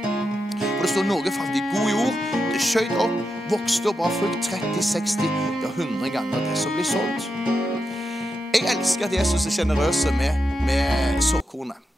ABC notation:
X:1
M:4/4
L:1/16
Q:"Swing 16ths" 1/4=105
K:Db
V:1 name="Cello"
A,4 D4 D6 E2 | D2 B,4 B,6 B,4 | A,4 C4 C6 E2 | D2 B,4 B,6 B,4 |
A,4 D4 D6 E2 |]
V:2 name="Steel-string acoustic guitar" clef=bass
[D,A,EFA] [D,A,] [D,A,] [D,A,] [D,A,EFA]2 [D,A,] [D,A,]2 [D,A,] [D,A,]2 [D,A,EFA]2 [B,,F,B,] [B,,F,B,] | [B,,F,B,DFB] [B,,F,B,] [B,,F,B,] [B,,F,B,] [B,,F,B,DFB]2 [B,,F,B,] [B,,F,B,]2 [B,,F,B,] [B,,F,B,]2 [B,,F,B,DFB]2 [B,,F,B,] [B,,F,B,] | [A,,E,A,CEA] [A,,E,A,] [A,,E,A,] [A,,E,A,] [A,,E,A,CEA]2 [A,,E,A,] [A,,E,A,]2 [A,,E,A,] [A,,E,A,]2 [A,,E,A,CEA]2 [A,,A,] [A,,E,A,] | [G,B,DGA] [G,B,] [G,B,] [G,B,] [G,B,DGA]2 [G,B,] [G,B,]2 [G,B,] [G,B,]2 [G,B,DGA]2 [G,B,] [G,B,] |
[D,F,A,DEA] [D,F,A,] [D,F,A,] [D,F,A,] [D,F,A,DEA]2 [D,F,A,] [D,F,A,]2 [D,F,A,] [D,F,A,]2 [D,F,A,DEA]2 [B,,F,B,]2 |]
V:3 name="Sub bass" clef=bass
z16 | z16 | z16 | z16 |
D,,2 z D,,2 z D,,4 D,,2 C,,2 B,,,2 |]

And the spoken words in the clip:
For det står noe falt i god jord, det skjøt opp, vokste og bar frukt 30, 60, ja 100 ganger det som blir sådd. Jeg elsker at Jesus er sjenerøs med, med såkornet.